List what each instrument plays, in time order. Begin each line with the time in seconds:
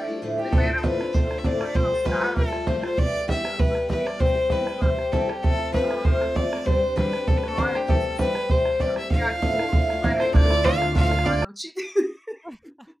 Already playing: fiddle D5
0.07 twelve-string acoustic guitar F3 A3 D4 E4
0.22 twelve-string acoustic guitar D2 A2 F3 A3 D4 E4
0.38 twelve-string acoustic guitar F3 A3 D4 E4, fiddle G4
0.52 twelve-string acoustic guitar D2 A2 D3 A3 C4 F4, fiddle A4, bodhran
0.62 bodhran
0.69 twelve-string acoustic guitar D3 A3 C4 F4
0.77 fiddle A4
0.83 twelve-string acoustic guitar D2 A2 D3 A3 C4 F4, fiddle B4, bodhran
0.99 twelve-string acoustic guitar D3 A3 C4 F4, bodhran
1.13 twelve-string acoustic guitar D3 A3 C4 F4, fiddle C5, bodhran
1.29 twelve-string acoustic guitar D3 A3 C4 F4, bodhran
1.38 fiddle E5
1.44 twelve-string acoustic guitar D2 A2 D3 A3 C4 F4, fiddle D5, bodhran
1.60 twelve-string acoustic guitar D3 A3 C4 F4, bodhran
1.74 twelve-string acoustic guitar F2 C3 F3 G3 A3 F4, fiddle C5, bodhran
1.91 twelve-string acoustic guitar F3 G3 A3 F4
2.04 twelve-string acoustic guitar F2 C3 F3 G3 A3 F4, fiddle B4, bodhran
2.21 twelve-string acoustic guitar F3 G3 A3 F4, bodhran
2.35 twelve-string acoustic guitar F3 G3 A3 F4, fiddle A4, bodhran
2.52 twelve-string acoustic guitar F3 G3 A3 F4, bodhran
2.66 twelve-string acoustic guitar F2 C3 F3 G3 A3 F4, fiddle C5, bodhran
2.83 twelve-string acoustic guitar F3 G3 A3 F4, fiddle C5, bodhran
2.97 twelve-string acoustic guitar E3 G3 B3 G4, fiddle D5, bodhran
3.06 bodhran
3.13 twelve-string acoustic guitar G3 B3 G4
3.28 twelve-string acoustic guitar E3 G3 B3 G4, fiddle E5, bodhran
3.44 twelve-string acoustic guitar G3 B3 G4, bodhran
3.58 twelve-string acoustic guitar E3 G3 B3 G4, fiddle B4, bodhran
3.74 twelve-string acoustic guitar G3 B3 G4, bodhran
3.89 twelve-string acoustic guitar E3 G3 B3 G4, fiddle B4, bodhran
4.05 twelve-string acoustic guitar G3 B3 G4, fiddle D5, bodhran
4.19 twelve-string acoustic guitar C3 E3 G3 C4 G4, fiddle C5, bodhran
4.35 twelve-string acoustic guitar G3 C4 G4
4.50 twelve-string acoustic guitar C3 E3 G3 C4 G4, fiddle B4, bodhran
4.67 twelve-string acoustic guitar G3 C4 G4, bodhran
4.81 twelve-string acoustic guitar E3 G3 C4 G4, fiddle C5, bodhran
4.98 twelve-string acoustic guitar G3 C4 G4, bodhran
5.12 twelve-string acoustic guitar C3 E3 G3 C4 G4, fiddle A4, bodhran
5.28 twelve-string acoustic guitar G3 C4 G4, fiddle G4, bodhran
5.43 twelve-string acoustic guitar F3 A3 C4 F4, fiddle A4, bodhran
5.52 bodhran
5.58 twelve-string acoustic guitar A3 C4 F4
5.72 twelve-string acoustic guitar F3 A3 C4 F4, fiddle B4, bodhran
5.89 twelve-string acoustic guitar A3 C4 F4, bodhran
6.04 twelve-string acoustic guitar F3 A3 C4 F4, fiddle C5, bodhran
6.20 twelve-string acoustic guitar A3 C4 F4, bodhran
6.34 twelve-string acoustic guitar F3 A3 C4 F4, fiddle D5, bodhran
6.50 twelve-string acoustic guitar A3 C4 F4, bodhran
6.65 twelve-string acoustic guitar G2 D3 G3 C4 D4 G4, fiddle C5, bodhran
6.75 bodhran
6.81 twelve-string acoustic guitar G3 C4 D4 G4
6.96 twelve-string acoustic guitar G2 D3 G3 C4 D4 G4, fiddle B4, bodhran
7.12 twelve-string acoustic guitar G3 C4 D4 G4, bodhran
7.26 twelve-string acoustic guitar G3 C4 D4 G4, fiddle A4, bodhran
7.37 fiddle B4
7.43 twelve-string acoustic guitar G3 C4 D4 G4, bodhran
7.48 fiddle A4
7.55 twelve-string acoustic guitar G2 D3 G3 C4 D4 G4, fiddle C5 D5, bodhran
7.73 twelve-string acoustic guitar G3 C4 D4 G4, fiddle G4, bodhran
7.87 twelve-string acoustic guitar C3 E3 G3 C4 G4, fiddle A4, bodhran
7.98 bodhran
8.04 twelve-string acoustic guitar G3 C4 G4
8.18 twelve-string acoustic guitar C3 E3 G3 C4 G4, fiddle B4, bodhran
8.34 twelve-string acoustic guitar G3 C4 G4, bodhran
8.49 twelve-string acoustic guitar E3 G3 C4 G4, fiddle C5, bodhran
8.65 twelve-string acoustic guitar G3 C4 G4, bodhran
8.79 twelve-string acoustic guitar C3 E3 G3 C4 G4, fiddle D5, bodhran
8.96 twelve-string acoustic guitar G3 C4 G4, fiddle E5, bodhran
9.10 twelve-string acoustic guitar D2 A2 F3 A3 D4 E4, fiddle F5, bodhran
9.19 bodhran
9.28 twelve-string acoustic guitar F3 A3 D4 E4, bodhran
9.41 twelve-string acoustic guitar D2 A2 F3 A3 D4 E4, bodhran
9.58 twelve-string acoustic guitar F3 A3 D4 E4, bodhran
9.72 twelve-string acoustic guitar F3 A3 D4 E4, bodhran
9.89 twelve-string acoustic guitar F3 A3 D4 E4, bodhran
10.03 twelve-string acoustic guitar D2 A2 F3 A3 D4 E4, bodhran
10.19 twelve-string acoustic guitar F3 A3 D4 E4, hammered dulcimer C4, fiddle C5, bodhran
10.33 twelve-string acoustic guitar D2 A2 D3 A3 D4 F4, upright bass D2, hammered dulcimer D4, fiddle D5, bodhran
10.50 twelve-string acoustic guitar D3 A3 D4 F4, hammered dulcimer E4, bodhran
10.64 twelve-string acoustic guitar D3 A3 D4 F4, hammered dulcimer F4, fiddle F5, bodhran
10.81 twelve-string acoustic guitar D3 A3 D4 F4, bodhran
10.95 twelve-string acoustic guitar D2 A2 D3 A3 D4 F4, hammered dulcimer F4, fiddle F5, bodhran
11.04 bodhran
11.11 twelve-string acoustic guitar D3 A3 D4 F4, bodhran
11.19 bodhran
11.25 twelve-string acoustic guitar D3 A3 D4 F4, hammered dulcimer D4, fiddle D5, bodhran